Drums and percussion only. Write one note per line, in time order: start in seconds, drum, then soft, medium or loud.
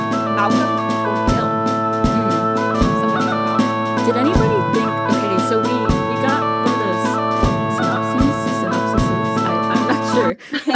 0.11 snare medium
0.37 snare soft
0.50 snare medium
0.76 snare soft
0.89 snare medium
1.15 snare soft
1.27 concert bass drum medium
1.27 snare medium
1.66 snare medium
1.92 snare soft
2.04 concert bass drum medium
2.04 snare medium
2.30 snare medium
2.56 snare medium
2.81 concert bass drum medium
2.81 snare loud
3.07 snare soft
3.20 snare medium
3.46 snare soft
3.59 snare loud
3.84 snare soft
3.97 snare medium
4.23 snare soft
4.35 concert bass drum medium
4.35 snare loud
4.73 snare medium
5.12 snare loud
5.38 snare medium
5.63 snare medium
5.89 concert bass drum medium
5.89 snare loud
6.15 snare soft
6.28 snare medium
6.66 snare loud
6.92 snare soft
7.04 snare medium
7.30 snare soft
7.43 concert bass drum medium
7.43 snare loud
7.82 snare medium
8.20 concert bass drum medium
8.20 snare loud
8.46 snare medium
8.72 snare medium
8.98 concert bass drum medium
8.98 snare loud
9.24 snare soft
9.36 snare medium
9.62 snare soft
9.75 snare loud
10.00 snare soft
10.13 snare medium